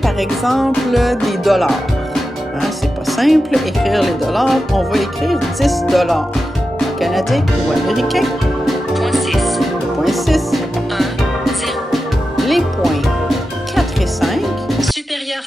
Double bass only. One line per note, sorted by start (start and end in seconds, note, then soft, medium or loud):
0.03 0.29 G#1 loud
0.29 0.46 A#1 medium
0.49 0.89 C2 medium
0.96 1.36 D#2 medium
1.42 1.65 A#1 medium
1.69 1.86 C2 medium
1.89 2.12 D2 medium
2.16 2.33 D#2 medium
2.36 2.82 C2 medium
2.82 3.22 A1 medium
3.29 3.55 D#2 medium
3.56 3.72 F#1 medium
3.75 3.98 G1 loud
4.02 4.19 A#1 medium
4.22 4.62 A1 medium
4.69 5.08 F1 loud
5.15 5.38 F1 loud
5.42 5.59 G1 medium
5.62 5.85 F1 loud
5.89 6.06 A1 medium
6.09 6.48 G1 medium
6.55 6.95 F1 medium
7.02 7.24 G1 medium
7.28 7.45 D2 medium
7.48 7.71 A#1 loud
7.75 7.91 A1 medium
7.94 8.41 A#1 medium
8.42 8.81 D2 loud
8.87 9.26 F#2 loud
9.34 9.56 A#1 loud
9.61 9.77 D2 medium
9.80 10.19 C2 medium
10.27 10.66 A#1 loud
10.72 10.95 A1 loud
10.99 11.16 A#1 loud
11.19 11.41 C2 loud
11.46 11.62 D#2 loud
11.65 12.04 D2 medium
12.12 12.51 C2 medium
12.58 12.80 F1 loud
12.85 13.01 G1 medium
13.04 13.26 F1 loud
13.30 13.47 A1 medium
13.51 13.89 G1 medium
13.96 14.35 F1 loud
14.43 14.65 G1 medium
14.68 14.85 A1 loud
14.88 14.91 A#1 loud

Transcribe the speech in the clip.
par exemple, des dollars. Hein, c'est pas simple, écrire les dollars. On va écrire 10 dollars en canadien ou américain? Point 6. Le point 6, 1. 0. les points 4 et 5, Supérieur